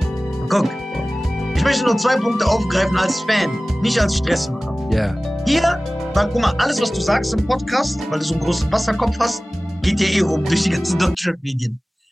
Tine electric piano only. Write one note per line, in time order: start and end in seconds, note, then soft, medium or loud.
0.01 0.73 E3 medium
0.01 0.74 A3 medium
0.01 0.74 C4 medium
0.01 0.75 G4 loud
0.92 1.29 E3 medium
0.92 1.29 A3 medium
0.92 1.30 C4 medium
0.92 1.31 G4 medium
1.37 2.23 E3 medium
1.37 2.23 A3 medium
1.37 2.24 C4 medium
1.37 2.25 G4 medium
2.45 3.18 E3 medium
2.45 3.19 A3 medium
2.45 3.19 C4 medium
2.45 3.20 G4 medium
3.37 3.74 E3 medium
3.37 3.74 A3 medium
3.37 3.75 C4 medium
3.37 3.76 G4 medium
3.83 4.68 E3 medium
3.83 4.69 A3 medium
3.83 4.69 C4 medium
3.83 4.70 G4 medium
4.00 4.29 E5 medium
4.31 4.59 G5 medium
4.61 4.90 A5 medium
4.92 5.33 B2 soft
4.92 5.33 E3 soft
4.92 5.34 D4 medium
5.17 5.23 E5 medium
5.25 5.87 D5 medium
5.86 6.14 C5 medium
6.16 6.73 B4 medium
6.78 6.93 A4 medium
6.92 7.08 G4 medium
7.07 7.39 E4 medium
7.37 7.78 G3 medium
7.37 7.79 A3 medium
7.37 8.88 D4 medium
7.37 7.79 D#4 medium
9.83 10.24 G3 medium
9.83 10.24 B3 soft
9.83 10.25 D4 medium
10.15 10.71 G4 medium
10.69 10.76 E4 medium
10.77 11.08 F4 medium
11.07 11.15 E4 medium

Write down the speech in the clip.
Guck. Ich möchte nur zwei Punkte aufgreifen als Fan, nicht als Stressmacher. Ja. Hier, weil, guck mal, alles, was du sagst im Podcast, weil du so einen großen Wasserkopf hast, geht ja eh rum durch die ganzen Deutschrap-Medien.